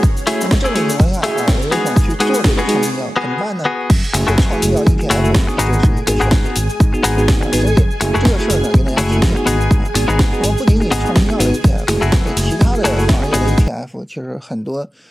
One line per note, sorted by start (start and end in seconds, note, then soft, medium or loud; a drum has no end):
0.00 0.14 F#2 loud
0.00 2.93 C#4 medium
0.00 2.93 C#5 medium
0.00 kick loud
0.00 shaker medium
0.17 shaker soft
0.26 0.38 F#1 loud
0.26 0.41 A3 medium
0.26 0.46 A3 loud
0.26 0.41 E4 medium
0.26 0.46 E4 loud
0.26 0.41 F#4 medium
0.26 0.41 G#4 loud
0.26 0.46 G#4 loud
0.26 open hi-hat loud
0.40 0.49 F#1 medium
0.40 shaker medium
0.51 kick loud
0.51 snare loud
0.51 shaker medium
0.64 0.94 A3 medium
0.64 0.94 E4 medium
0.64 0.95 G#4 loud
0.64 shaker soft
0.75 0.86 F#1 medium
0.75 0.89 A3 medium
0.75 0.89 E4 medium
0.75 0.89 F#4 medium
0.75 0.89 G#4 loud
0.75 open hi-hat medium
0.89 shaker medium
1.00 1.10 F#2 medium
1.00 kick loud
1.00 shaker medium
1.14 shaker soft
1.23 1.35 F#1 loud
1.23 1.48 A3 loud
1.23 1.37 A3 medium
1.23 1.38 E4 medium
1.23 1.48 E4 loud
1.23 1.38 F#4 medium
1.23 1.38 G#4 loud
1.23 1.48 G#4 loud
1.23 open hi-hat loud
1.37 muted fingered electric bass stroke soft
1.37 shaker medium
1.48 1.68 F#2 medium
1.48 kick loud
1.48 snare loud
1.48 shaker medium
1.62 shaker soft
1.71 1.86 G#3 medium
1.71 2.12 B3 medium
1.71 1.86 D#4 medium
1.71 2.12 F#4 medium
1.71 1.86 F#4 medium
1.71 1.86 G#4 loud
1.71 2.12 G#4 loud
1.71 open hi-hat medium
1.86 shaker medium
1.95 2.07 G#2 medium
1.95 2.10 G#3 medium
1.95 2.10 D#4 medium
1.95 2.10 F#4 medium
1.95 2.10 G#4 loud
1.95 kick loud
1.95 shaker medium
2.10 shaker soft
2.20 2.34 G#3 medium
2.20 2.39 B3 loud
2.20 2.34 D#4 medium
2.20 2.34 F#4 medium
2.20 2.39 F#4 loud
2.20 2.34 G#4 loud
2.20 2.40 G#4 loud
2.20 open hi-hat loud
2.34 shaker medium
2.44 2.58 G#3 medium
2.44 2.58 D#4 medium
2.44 2.59 F#4 medium
2.44 2.59 G#4 loud
2.44 kick loud
2.44 snare loud
2.44 shaker medium
2.58 2.87 B3 medium
2.58 2.88 F#4 medium
2.58 2.88 G#4 loud
2.58 shaker soft
2.68 2.82 G#3 medium
2.68 2.82 D#4 medium
2.68 2.82 F#4 medium
2.68 2.83 G#4 loud
2.68 open hi-hat medium
2.83 shaker medium
3.16 3.41 B3 loud
3.16 3.41 F#4 loud
3.16 3.42 G#4 loud
3.65 3.90 B3 medium
3.65 3.90 F#4 medium
3.65 3.90 G#4 loud
3.90 4.01 F#2 loud
3.90 11.63 G#4 medium
3.90 11.63 G#5 medium
3.90 kick loud
3.90 crash loud
3.90 shaker soft
4.04 shaker soft
4.13 4.25 F#1 loud
4.13 4.28 A3 medium
4.13 4.28 E4 medium
4.13 4.28 F#4 medium
4.13 4.28 G#4 loud
4.13 muted clean electric guitar stroke loud
4.13 open hi-hat loud
4.13 shaker medium
4.27 4.36 F#1 loud
4.27 4.62 A3 medium
4.27 4.62 E4 medium
4.27 4.63 F#4 medium
4.27 4.63 G#4 medium
4.27 shaker soft
4.38 4.49 F#2 medium
4.38 kick loud
4.38 snare loud
4.38 shaker soft
4.50 5.08 A3 medium
4.50 5.08 E4 medium
4.50 5.08 F#4 medium
4.50 5.08 G#4 loud
4.50 shaker soft
4.62 4.73 F#1 medium
4.62 open hi-hat medium
4.62 shaker medium
4.76 shaker soft
4.87 4.98 F#2 medium
4.87 kick loud
4.87 shaker soft
4.99 muted clean electric guitar stroke soft
4.99 shaker soft
5.10 5.37 F#1 loud
5.10 5.29 A3 loud
5.10 5.22 A3 medium
5.10 5.22 E4 medium
5.10 5.29 E4 loud
5.10 5.30 F#4 loud
5.10 5.22 F#4 medium
5.10 5.22 G#4 medium
5.10 5.30 G#4 loud
5.10 open hi-hat loud
5.10 shaker medium
5.23 5.32 A3 medium
5.23 5.32 E4 medium
5.23 5.32 F#4 medium
5.23 5.32 A4 loud
5.23 shaker soft
5.34 5.46 F#2 medium
5.34 5.46 A3 medium
5.34 5.46 F#4 medium
5.34 kick loud
5.34 snare loud
5.34 shaker soft
5.47 5.68 B3 medium
5.47 5.68 D#4 medium
5.47 5.68 F#4 medium
5.47 5.68 G#4 loud
5.47 muted clean electric guitar stroke medium
5.47 shaker soft
5.58 5.79 G#1 medium
5.58 5.99 B3 medium
5.58 5.99 D#4 medium
5.58 5.99 F#4 medium
5.58 5.99 G#4 medium
5.58 open hi-hat medium
5.58 shaker medium
5.73 shaker soft
5.83 5.94 G#2 loud
5.83 kick loud
5.83 shaker soft
5.97 shaker soft
6.07 6.18 G#1 loud
6.07 6.21 B3 medium
6.07 6.21 D#4 medium
6.07 6.21 F#4 medium
6.07 6.22 G#4 medium
6.07 muted clean electric guitar stroke loud
6.07 open hi-hat loud
6.07 shaker medium
6.20 6.30 G#1 medium
6.20 6.56 B3 medium
6.20 6.56 D#4 medium
6.20 6.56 F#4 medium
6.20 6.56 G#4 loud
6.20 shaker soft
6.31 6.43 G#2 medium
6.31 kick loud
6.31 snare loud
6.31 shaker soft
6.45 6.57 B3 medium
6.45 6.57 D#4 medium
6.45 6.57 F#4 medium
6.45 6.57 G#4 medium
6.45 shaker soft
6.56 6.67 G#1 medium
6.56 open hi-hat loud
6.56 shaker medium
6.70 shaker soft
6.80 6.91 G#2 medium
6.80 kick loud
6.80 shaker soft
6.93 7.14 B3 medium
6.93 7.14 D#4 medium
6.93 7.15 F#4 medium
6.93 7.15 G#4 medium
6.93 muted clean electric guitar stroke soft
6.93 shaker soft
7.03 7.30 G#1 medium
7.03 7.23 B3 loud
7.03 7.23 D#4 loud
7.03 7.23 F#4 loud
7.03 7.23 G#4 loud
7.03 open hi-hat loud
7.03 shaker medium
7.17 7.50 B3 medium
7.17 7.50 D#4 medium
7.17 7.50 F#4 medium
7.17 7.50 G#4 loud
7.17 shaker soft
7.28 kick loud
7.28 snare loud
7.28 shaker soft
7.41 muted clean electric guitar stroke medium
7.41 shaker soft
7.52 7.73 G#1 medium
7.52 7.66 B3 medium
7.52 7.67 D#4 medium
7.52 7.67 F#4 medium
7.52 7.67 B4 loud
7.52 muted clean electric guitar stroke soft
7.52 open hi-hat loud
7.52 shaker medium
7.67 shaker soft
7.77 7.88 F#2 medium
7.77 kick loud
7.77 shaker soft
7.91 shaker soft
8.01 8.12 F#1 loud
8.01 8.15 A3 medium
8.01 8.15 E4 medium
8.01 8.15 F#4 medium
8.01 8.15 G#4 loud
8.01 muted clean electric guitar stroke loud
8.01 open hi-hat loud
8.01 shaker medium
8.14 8.24 F#1 medium
8.14 8.49 A3 medium
8.14 8.50 E4 medium
8.14 8.50 F#4 medium
8.14 8.50 G#4 loud
8.14 shaker soft
8.25 8.36 F#2 medium
8.25 kick loud
8.25 snare loud
8.25 shaker soft
8.38 8.95 A3 loud
8.38 8.95 E4 medium
8.38 8.95 F#4 medium
8.38 8.96 G#4 loud
8.38 shaker soft
8.50 8.61 F#1 medium
8.50 open hi-hat medium
8.50 shaker medium
8.64 shaker soft
8.74 8.85 F#2 loud
8.74 kick loud
8.74 shaker soft
8.87 muted clean electric guitar stroke soft
8.87 shaker soft
8.97 9.24 F#1 loud
8.97 9.09 A3 medium
8.97 9.16 A3 loud
8.97 9.09 E4 medium
8.97 9.17 E4 loud
8.97 9.09 F#4 medium
8.97 9.17 F#4 loud
8.97 9.09 G#4 medium
8.97 9.17 G#4 loud
8.97 open hi-hat loud
8.97 shaker medium
9.11 9.19 A3 medium
9.11 9.20 E4 medium
9.11 9.20 F#4 medium
9.11 9.20 A4 loud
9.11 shaker soft
9.21 9.33 F#2 medium
9.21 9.33 A3 medium
9.21 9.33 E4 medium
9.21 9.34 F#4 medium
9.21 kick loud
9.21 snare loud
9.21 shaker soft
9.35 9.55 B3 medium
9.35 9.55 D#4 medium
9.35 9.56 F#4 medium
9.35 9.56 G#4 loud
9.35 muted clean electric guitar stroke medium
9.35 shaker soft
9.46 9.67 G#1 medium
9.46 9.86 B3 medium
9.46 9.86 D#4 medium
9.46 9.86 F#4 medium
9.46 9.87 G#4 loud
9.46 open hi-hat loud
9.46 shaker medium
9.61 shaker soft
9.71 9.82 G#2 loud
9.71 kick loud
9.71 shaker soft
9.85 shaker soft
9.94 10.06 G#1 loud
9.94 10.09 B3 medium
9.94 10.09 D#4 medium
9.94 10.09 F#4 medium
9.94 10.09 G#4 medium
9.94 muted clean electric guitar stroke loud
9.94 open hi-hat loud
9.94 shaker medium
10.08 10.17 G#1 medium
10.08 10.43 B3 medium
10.08 10.43 D#4 medium
10.08 10.44 F#4 medium
10.08 10.44 G#4 medium
10.08 shaker soft
10.19 10.30 G#2 medium
10.19 kick loud
10.19 snare loud
10.19 shaker soft
10.32 10.44 B3 medium
10.32 10.44 D#4 medium
10.32 10.44 F#4 medium
10.32 10.44 G#4 loud
10.32 shaker soft
10.43 10.54 G#1 medium
10.43 open hi-hat loud
10.43 shaker medium
10.58 shaker soft
10.67 10.78 G#2 medium
10.67 kick loud
10.67 shaker soft
10.80 11.02 B3 medium
10.80 11.02 D#4 medium
10.80 11.02 F#4 medium
10.80 11.02 G#4 loud
10.80 muted clean electric guitar stroke soft
10.80 shaker soft
10.91 11.02 G#1 loud
10.91 11.10 B3 loud
10.91 11.10 D#4 loud
10.91 11.11 F#4 loud
10.91 11.11 G#4 loud
10.91 open hi-hat loud
10.91 shaker medium
11.04 11.37 B3 medium
11.04 11.37 D#4 medium
11.04 11.37 F#4 medium
11.04 11.37 G#4 loud
11.04 muted fingered electric bass stroke soft
11.04 shaker soft
11.16 11.27 G#2 medium
11.16 kick loud
11.16 snare loud
11.16 shaker soft
11.29 muted clean electric guitar stroke medium
11.29 shaker soft
11.39 11.51 G#1 loud
11.39 11.54 B3 medium
11.39 11.54 D#4 medium
11.39 11.54 F#4 medium
11.39 11.54 B4 loud
11.39 muted clean electric guitar stroke soft
11.39 open hi-hat loud
11.39 shaker medium
11.54 shaker soft
11.64 11.75 F#2 loud
11.64 13.68 G#4 medium
11.64 13.68 G#5 medium
11.64 kick loud
11.64 ride medium
11.64 shaker soft
11.78 shaker soft
11.88 11.99 F#1 loud
11.88 12.02 A3 medium
11.88 12.02 E4 medium
11.88 12.02 F#4 medium
11.88 12.02 G#4 loud
11.88 muted clean electric guitar stroke loud
11.88 open hi-hat loud
11.88 ride medium
11.88 shaker medium
12.01 12.10 F#1 medium
12.01 12.36 A3 medium
12.01 12.37 E4 medium
12.01 12.37 F#4 medium
12.01 12.37 G#4 medium
12.01 shaker soft
12.12 12.23 F#2 medium
12.12 kick loud
12.12 snare loud
12.12 ride medium
12.12 shaker soft
12.25 12.82 A3 medium
12.25 12.82 E4 medium
12.25 12.83 F#4 medium
12.25 12.83 G#4 loud
12.25 shaker soft
12.36 12.47 F#1 medium
12.36 open hi-hat medium
12.36 ride medium
12.36 shaker medium
12.51 shaker soft
12.61 12.72 F#2 loud
12.61 kick loud
12.61 ride medium
12.61 shaker soft
12.74 muted clean electric guitar stroke soft
12.74 shaker soft
12.84 13.11 F#1 loud
12.84 13.03 A3 loud
12.84 12.96 A3 medium
12.84 12.96 E4 medium
12.84 13.04 E4 medium
12.84 12.96 F#4 medium
12.84 13.04 F#4 loud
12.84 12.97 G#4 medium
12.84 13.04 G#4 loud
12.84 open hi-hat loud
12.84 ride medium
12.84 shaker medium
12.98 13.06 A3 medium
12.98 13.06 E4 medium
12.98 13.07 F#4 medium
12.98 13.07 A4 loud
12.98 shaker soft
13.08 13.20 F#2 medium
13.08 13.20 A3 medium
13.08 13.20 E4 medium
13.08 13.20 F#4 medium
13.08 13.21 G#4 loud
13.08 kick loud
13.08 snare loud
13.08 ride medium
13.08 shaker soft
13.22 13.42 B3 medium
13.22 13.42 D#4 medium
13.22 13.43 F#4 medium
13.22 13.43 G#4 loud
13.22 muted clean electric guitar stroke medium
13.22 shaker soft
13.33 13.54 G#1 medium
13.33 13.68 B3 loud
13.33 13.68 D#4 medium
13.33 13.68 F#4 medium
13.33 13.68 G#4 loud
13.33 open hi-hat medium
13.33 ride medium
13.33 shaker medium
13.48 shaker soft
13.58 13.68 G#2 loud
13.58 kick loud
13.58 ride medium
13.58 shaker soft